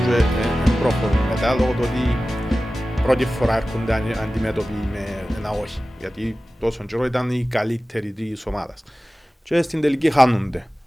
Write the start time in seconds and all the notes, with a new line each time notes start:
Already playing: F#2 B2 F#3 B3
0.00 D4 F#4
0.19 E1 E3 G#3 B3 E4 G#4, kick, ride
0.42 E1 E3 G#3 B3 E4 G#4, ride
0.66 B1 E3 G#3 B3 E4 G#4, kick, snare, ride
0.90 B1 E3 G#3 B3 E4 G#4, ride
1.02 snare
1.13 A1 A2 E3 A3 B3 C#4 E4 A4 C#5, kick
1.35 A2 E3 A3 B3 C#4 E4 A4 C#5, closed hi-hat
1.59 A1 A2 E3 A3 B3 C#4 E4 A4 C#5, kick, snare
1.82 A1 A2 E3 A3 B3 C#4 E4 A4 C#5, closed hi-hat
1.95 snare
2.05 A1 A2 E3 A3 B3 C#4 E4 A4 C#5, kick
2.27 A1 A2 E3 A3 B3 C#4 E4 A4 C#5, closed hi-hat
2.51 A1 A2 E3 A3 B3 C#4 E4 A4 C#5, kick, snare
2.74 A1 A2 E3 A3 B3 C#4 E4 A4 C#5, closed hi-hat
2.97 A1 A2 E3 A3 B3 C#4 E4 A4 C#5, kick
3.20 A2 E3 A3 B3 C#4 E4 A4 C#5, closed hi-hat
3.43 A1 A2 E3 A3 B3 C#4 E4 A4 C#5, kick, snare
3.65 A2 E3 A3 B3 C#4 E4 A4 C#5, closed hi-hat
3.89 A1 A2 E3 A3 B3 C#4 E4 A4 C#5, kick
4.12 A1 A2 E3 A3 B3 C#4 E4 A4 C#5, snare, closed hi-hat
4.36 D#2 A2 E3 A3 B3 C#4 E4 A4 C#5, kick, snare
4.59 E1 E3 F#3 G#3 B3 E4 G#4, closed hi-hat
4.83 E1 E3 G#3 B3 E4, kick
5.06 E3 G#3 B3 E4, closed hi-hat
5.29 E1 E3 G#3 B3 E4, kick, snare
5.53 E1 E3 G#3 B3 E4, closed hi-hat
5.76 E1 E3 G#3 B3 E4, kick
6.00 E1 E3 G#3 B3 E4, closed hi-hat
6.23 E1 E3 G#3 B3 E4, kick, snare
6.45 A1 E3 G#3 B3 E4, closed hi-hat
6.69 B1 B2 F#3 B3 D4, kick
6.93 B2 F#3 B3 D4, closed hi-hat
7.17 B1 B2 F#3 B3 D4, kick, snare
7.39 B2 F#3 B3 D4, closed hi-hat
7.63 B1 B2 F#3 B3 D4, kick
7.87 B1 B2 F#3 B3 D4, snare, closed hi-hat
8.10 A1 B2 F#3 B3 D4, kick, snare
8.34 B1 B2 F#3 B3 D4, closed hi-hat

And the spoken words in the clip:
και δεν προχωρούν μετά, λόγω του ότι πρώτη φορά έρχονται αν- αντιμέτωποι με ένα όχι. Γιατί τόσο καιρό ήταν οι καλύτεροι της ομάδας. Και στην τελική χάνονται.